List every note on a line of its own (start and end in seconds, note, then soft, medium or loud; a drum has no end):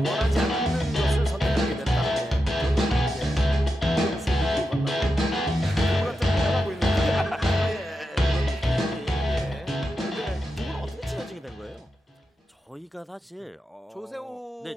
0.05 0.25 G#4 medium
0.05 0.19 B4 medium
0.05 0.19 E5 medium
0.05 closed hi-hat medium
0.20 0.34 C#2 medium
0.20 muted overdriven electric guitar stroke medium
0.20 kick medium
0.20 snare soft
0.35 muted overdriven electric guitar stroke soft
0.35 snare loud
0.35 closed hi-hat medium
0.50 0.64 G#4 medium
0.50 0.64 B4 medium
0.50 0.66 F#5 medium
0.50 snare soft
0.65 0.79 E2 loud
0.65 muted overdriven electric guitar stroke soft
0.65 open hi-hat medium
0.81 0.94 D2 medium
0.81 muted overdriven electric guitar stroke soft
0.95 1.22 C#2 loud
0.95 1.15 G#4 medium
0.95 1.11 B4 medium
0.95 1.10 E5 medium
0.95 closed hi-hat medium
1.11 muted overdriven electric guitar stroke soft
1.26 muted overdriven electric guitar stroke soft
1.26 closed hi-hat medium
1.41 1.55 C#2 medium
1.41 1.55 G#4 medium
1.41 1.54 B4 medium
1.41 1.54 E5 medium
1.41 kick medium
1.56 muted overdriven electric guitar stroke soft
1.56 snare loud
1.56 closed hi-hat medium
1.72 muted picked electric bass stroke soft
1.72 muted overdriven electric guitar stroke soft
1.86 2.00 B1 medium
1.86 2.00 G#4 medium
1.86 2.00 B4 medium
1.86 2.00 F#5 medium
1.86 kick medium
1.86 closed hi-hat medium
2.02 2.15 G#4 soft
2.02 2.15 B4 soft
2.02 2.15 E5 medium
2.02 snare soft
2.16 muted overdriven electric guitar stroke soft
2.16 closed hi-hat loud
2.31 2.45 C#2 medium
2.31 muted overdriven electric guitar stroke medium
2.31 kick medium
2.46 2.64 G#4 loud
2.46 2.62 B4 loud
2.46 2.61 E5 medium
2.46 kick medium
2.46 closed hi-hat medium
2.62 2.75 C#2 medium
2.62 muted overdriven electric guitar stroke medium
2.62 snare soft
2.77 muted picked electric bass stroke soft
2.77 muted overdriven electric guitar stroke soft
2.77 snare medium
2.77 closed hi-hat medium
2.91 3.05 B1 medium
2.91 3.06 G#4 medium
2.91 3.06 B4 medium
2.91 3.07 F#5 medium
2.91 kick medium
2.91 snare soft
3.07 muted overdriven electric guitar stroke soft
3.07 open hi-hat medium
3.22 3.39 D2 medium
3.22 muted overdriven electric guitar stroke soft
3.22 snare soft
3.37 3.63 C#2 loud
3.37 3.54 G#4 medium
3.37 3.52 B4 medium
3.37 3.51 E5 medium
3.37 kick loud
3.37 closed hi-hat loud
3.51 muted overdriven electric guitar stroke soft
3.51 snare soft
3.67 muted overdriven electric guitar stroke soft
3.67 closed hi-hat medium
3.82 3.95 E2 medium
3.82 3.96 G#4 medium
3.82 3.95 B4 medium
3.82 3.95 E5 medium
3.82 kick medium
3.97 muted overdriven electric guitar stroke soft
3.97 snare loud
3.97 closed hi-hat medium
4.12 muted picked electric bass stroke soft
4.12 muted overdriven electric guitar stroke soft
4.27 4.40 C#2 medium
4.27 4.40 G#4 medium
4.27 4.41 B4 medium
4.27 4.41 F#5 medium
4.27 kick loud
4.27 snare soft
4.27 open hi-hat medium
4.42 4.56 G#4 medium
4.42 4.55 B4 medium
4.42 4.55 E5 medium
4.57 muted picked electric bass stroke soft
4.57 muted overdriven electric guitar stroke soft
4.57 closed hi-hat loud
4.72 4.86 C#3 loud
4.72 muted overdriven electric guitar stroke soft
4.87 5.04 G#4 medium
4.87 5.02 B4 medium
4.87 5.01 E5 medium
4.87 closed hi-hat medium
5.02 5.15 C#2 loud
5.02 muted overdriven electric guitar stroke medium
5.02 kick medium
5.02 snare soft
5.17 muted overdriven electric guitar stroke soft
5.17 snare medium
5.17 closed hi-hat medium
5.32 5.46 G#4 medium
5.32 5.46 B4 medium
5.32 5.48 F#5 medium
5.32 snare soft
5.47 5.60 E2 medium
5.47 muted overdriven electric guitar stroke soft
5.47 open hi-hat medium
5.62 5.75 G1 medium
5.62 muted overdriven electric guitar stroke soft
5.62 snare soft
5.77 5.98 F#1 loud
5.77 5.98 G#4 medium
5.77 5.98 A#4 medium
5.77 5.98 E5 medium
5.77 kick medium
5.77 snare loud
5.77 crash medium
6.22 6.35 F#1 loud
6.22 6.36 G#4 loud
6.22 6.35 A#4 loud
6.22 6.35 E5 loud
6.22 kick loud
6.22 snare medium
6.37 6.58 F#1 loud
6.37 6.58 G#4 loud
6.37 6.58 A#4 medium
6.37 6.58 E5 medium
6.37 kick loud
6.37 snare loud
6.82 6.95 F#1 loud
6.82 6.96 G#4 loud
6.82 6.95 A#4 loud
6.82 6.95 E5 loud
6.82 kick loud
6.82 snare loud
6.97 7.18 F#1 loud
6.97 7.19 G#4 loud
6.97 7.18 A#4 loud
6.97 7.18 E5 loud
6.97 kick loud
6.97 snare loud
7.42 7.63 F#1 loud
7.42 7.63 G#4 loud
7.42 7.63 A#4 loud
7.42 7.64 E5 loud
7.42 kick loud
7.42 snare medium
7.42 crash medium
8.17 8.44 C#2 loud
8.17 8.34 G#4 medium
8.17 8.32 B4 medium
8.17 8.31 E5 medium
8.17 kick loud
8.17 crash medium
8.32 muted overdriven electric guitar stroke medium
8.32 snare soft
8.47 muted overdriven electric guitar stroke soft
8.47 closed hi-hat medium
8.63 8.76 B1 medium
8.63 8.77 G#4 medium
8.63 8.76 B4 medium
8.63 8.76 E5 medium
8.63 kick medium
8.78 muted overdriven electric guitar stroke soft
8.78 snare loud
8.78 closed hi-hat medium
8.92 muted overdriven electric guitar stroke soft
9.07 9.34 C#2 loud
9.07 9.21 G#4 medium
9.07 9.21 B4 medium
9.07 9.21 F#5 medium
9.07 kick loud
9.07 snare soft
9.07 closed hi-hat medium
9.22 9.36 G#4 medium
9.22 9.36 B4 medium
9.22 9.36 E5 medium
9.37 9.51 C#2 medium
9.37 muted overdriven electric guitar stroke soft
9.37 kick medium
9.37 closed hi-hat loud
9.52 muted overdriven electric guitar stroke soft
9.67 9.81 C#3 loud
9.67 9.84 G#4 medium
9.67 9.82 B4 medium
9.67 9.82 E5 medium
9.67 closed hi-hat medium
9.83 muted overdriven electric guitar stroke medium
9.83 kick medium
9.83 snare soft
9.97 muted overdriven electric guitar stroke soft
9.97 snare loud
9.97 closed hi-hat medium
10.12 10.27 G#4 medium
10.12 10.27 B4 medium
10.12 10.29 F#5 medium
10.12 snare soft
10.27 10.41 C#2 medium
10.27 muted overdriven electric guitar stroke soft
10.27 kick medium
10.27 open hi-hat medium
10.42 10.56 D2 medium
10.42 muted overdriven electric guitar stroke soft
10.42 snare soft
10.57 10.84 C#2 loud
10.57 10.78 G#4 medium
10.57 10.73 B4 medium
10.57 10.72 E5 medium
10.57 kick loud
10.57 closed hi-hat medium
10.73 muted overdriven electric guitar stroke soft
10.87 muted overdriven electric guitar stroke soft
10.87 closed hi-hat medium
11.02 11.16 B1 medium
11.02 11.16 G#4 medium
11.02 11.16 B4 medium
11.02 11.16 E5 medium
11.02 kick medium
11.17 muted overdriven electric guitar stroke soft
11.17 snare loud
11.17 closed hi-hat medium
11.32 muted overdriven electric guitar stroke soft
11.47 11.74 C#2 medium
11.47 11.61 G#4 medium
11.47 11.61 B4 medium
11.47 11.61 F#5 medium
11.47 kick medium
11.47 closed hi-hat medium
11.63 11.76 G#4 soft
11.63 11.76 B4 medium
11.63 11.76 E5 medium
11.63 snare soft
11.77 11.91 C#2 medium
11.77 muted overdriven electric guitar stroke medium
11.77 closed hi-hat loud
11.93 muted overdriven electric guitar stroke soft
12.07 12.21 C#3 medium
12.07 12.25 G#4 medium
12.07 12.22 B4 medium
12.07 12.21 E5 loud
12.07 closed hi-hat medium
12.23 muted overdriven electric guitar stroke medium
12.23 kick medium
12.23 snare soft
12.38 muted overdriven electric guitar stroke soft
12.38 snare loud
12.38 closed hi-hat medium
12.53 12.67 G#4 medium
12.53 12.67 B4 medium
12.53 12.68 F#5 medium
12.53 kick medium
12.53 snare soft
12.68 12.81 C#2 medium
12.68 muted overdriven electric guitar stroke soft
12.68 open hi-hat medium
12.83 12.96 D2 medium
12.83 muted overdriven electric guitar stroke soft
12.83 snare soft